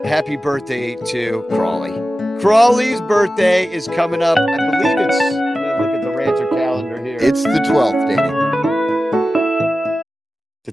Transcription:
<<
  \new Staff \with { instrumentName = "Pedal steel guitar" } { \time 3/4 \key e \mixolydian \tempo 4 = 126 r2. | r2. | r2. | fis''16 a''16 fis''16 fis''16 a''16 fis''16 fis''16 a''16 fis''8 e''8~ |
e''2~ e''8 r8 | r8 fis''4. e''16 cis''8 b'16 | b'4 r8 e''4. | }
  \new Staff \with { instrumentName = "Upright piano" } { \time 3/4 \key e \mixolydian r2. | r2. | r2. | cis'4 e'8 cis'4 r8 |
e'4 gis'8 e'4 r8 | cis'4 e'8 cis'4 r8 | e'4 fis'8 e'4 r8 | }
  \new Staff \with { instrumentName = "Steel-string acoustic guitar" } { \time 3/4 \key e \mixolydian << { gis'8 e'4 b8 a'8 b8 | <fis a cis' a'>8 cis'4 a8 a'8 a8 | a'8 a'4 e'8 <e' gis' b'>8 b'8 | r8 cis'8 b'4. e'8 |
r8 b8 gis'4. e'8 | r8 a8 a'2 | r8 e'8 a'4 r8 e'8 | } \\ { gis,4 e4 e4 | fis,4 fis4 fis4 | e4 a4 e4 | a,4 e4 e4 |
gis,4 e4 gis,4 | fis,4 fis4 cis8 d8 | e4 a4 e4 | } >> }
>>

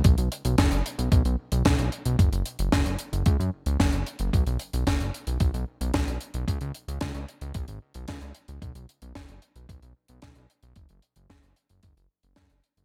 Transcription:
<<
  \new Staff \with { instrumentName = "Analog synth bass" } { \clef bass \time 4/4 \key b \lydian \tempo 4 = 112 b,,16 b,,16 r16 b,,16 fis,,16 fis,,16 r16 b,,16 b,,16 b,,16 r16 b,,16 b,,16 b,,16 r16 b,,16 | fis,,16 fis,,16 r16 fis,,16 fis,,16 fis,,16 r16 fis,,16 cis,16 fis,16 r16 cis,16 fis,,16 fis,,16 r16 fis,,16 | b,,16 b,,16 r16 b,,16 fis,,16 fis,,16 r16 b,,16 b,,16 b,,16 r16 b,,16 b,,16 b,,16 r16 b,,16 | cis,16 cis,16 r16 cis,16 cis,16 cis,16 r16 cis,16 b,,16 gis,,16 r16 b,,16 cis,16 cis,16 r16 cis,16 |
b,,16 b,,16 r16 b,,16 fis,,16 fis,,16 r16 b,,16 b,,16 b,,16 r16 b,,16 b,,16 b,,16 r16 b,,16 | fis,,16 fis,,16 r16 fis,,16 fis,,16 fis,,16 r16 fis,,16 fis,,16 fis,,16 r16 fis,,16 fis,16 fis,,16 r16 fis,,16 | }
  \new DrumStaff \with { instrumentName = "Drums" } \drummode { \time 4/4 <hh bd>16 hh16 hh16 hh16 <hh bd sn>16 hh16 hh16 hh16 <hh bd>16 hh8 hh16 <hh bd sn>16 hh16 hh16 hh16 | <hh bd>16 hh16 hh16 hh16 <hh bd sn>16 hh16 hh16 hh16 <hh bd>16 hh8 hh16 <hh bd sn>16 hh16 hh16 hh16 | <hh bd>16 hh16 hh16 hh16 <hh bd sn>16 hh16 hh16 hh16 <hh bd>16 hh8 hh16 <hh bd sn>16 hh16 hh16 hh16 | <hh bd>16 hh16 hh16 hh16 <hh bd sn>16 hh16 hh16 hh16 <hh bd>16 hh8 hh16 <hh bd sn>16 hh16 hh16 hh16 |
<hh bd>16 hh16 hh16 hh16 <hh bd sn>16 hh16 hh16 hh16 <hh bd>16 hh8 hh16 <hh bd sn>16 hh16 hh16 hh16 | <hh bd>16 hh16 hh16 hh16 <hh bd sn>16 hh16 hh16 hh16 <hh bd>16 hh8 hh16 <hh bd sn>16 hh16 hh16 hh16 | }
>>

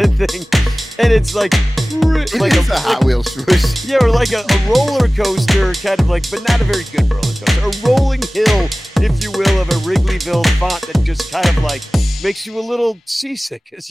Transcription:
\new DrumStaff \with { instrumentName = "Drums" } \drummode { \time 4/4 \tempo 4 = 121 <hh bd>8 <hho ss>16 hh16 <hc hh bd toml>16 ss16 hho16 hh16 <hh bd ss>16 toml16 hho16 <hh ss>16 <hc hh bd>8 <hho ss toml>16 hh16 | <hh bd>16 ss16 hho16 <hh toml>16 <hc hh bd ss>8 hho16 <hh ss>16 <hh bd toml>8 <hho ss>16 hh16 <hc hh bd>16 <ss toml>16 hho16 hh16 | <hh bd cymr>16 <ss toml>16 <hho cymr>16 hh16 <hc hh bd cymr ss>8 <hho cymr toml>16 <hh ss>16 <hh bd cymr>8 <hho cymr ss>16 <hh toml>16 <hc hh bd cymr>16 ss16 <hho cymr>16 hh16 | <hh bd cymr ss toml>8 <hho cymr>16 <hh ss>16 <hc hh bd cymr>16 toml16 <hho cymr ss>16 hh16 <hh bd cymr>16 ss16 <hho cymr toml>16 hh16 <hc hh bd cymr ss>8 <hho cymr>16 <hh ss toml>16 |
<hh bd cymr>8 <hho cymr ss>16 hh16 <hc hh bd cymr toml>16 ss16 <hho cymr>16 hh16 <hh bd cymr ss>16 toml16 <hho cymr>16 <hh ss>16 <hc hh bd cymr>8 <hho cymr ss toml>16 hh16 | <hh bd cymr>16 <hc ss>16 <hho cymr>16 <hh toml>16 <hc hh bd cymr ss>8 <hho cymr>16 <hh ss>16 <hh bd cymr toml>8 <hho cymr ss>16 hh16 <hc hh bd cymr>16 <ss toml>16 <hho cymr>16 hh16 | <cymc bd>4 r4 r4 r4 | }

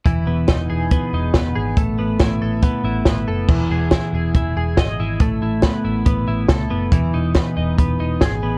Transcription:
<<
  \new Staff \with { instrumentName = "Clean electric guitar" } { \time 4/4 \key e \major \tempo 4 = 140 e8 b8 dis'8 gis'8 b8 dis'8 b8 gis'8 | a8 b8 e'8 a'8 b8 e'8 b8 a'8 | e8 gis'8 e'8 gis'8 e'8 gis'8 dis''8 e'8 | a8 e'8 b8 e'8 b8 e'8 a'8 b8 |
e8 dis'8 b8 dis'8 b8 dis'8 gis'8 b8 | }
  \new Staff \with { instrumentName = "Picked electric bass" } { \clef bass \time 4/4 \key e \major e,,8 e,,8 e,,8 e,,8. r16 e,,8 e,,8 gis,,8 | a,,8 a,,8 a,,8 a,,8. r16 a,,8 a,,8 fis,,8 | e,,8 e,,8. r16 e,,8 e,,8 e,,8 gis,,8 gis,,8 | a,,8 a,,8. r16 a,,8 a,,8 a,,8 cis,8 fis,,8 |
e,,8 e,,8. r16 e,,8 e,,8 e,,8 gis,,8 a,,8 | }
  \new DrumStaff \with { instrumentName = "Drums" } \drummode { \time 4/4 <hh bd>4 <hh bd sn>4 <hh bd>4 <hh bd sn>4 | <hh bd>4 <hh bd sn>4 <hh bd>4 <hh bd sn>4 | <cymc bd>4 <hh bd sn>4 <hh bd>4 <hh bd sn>4 | <hh bd>4 <hh bd sn>4 <hh bd>4 <hh bd sn>4 |
<hh bd>4 <hh bd sn>4 <hh bd>4 <hh bd sn>4 | }
>>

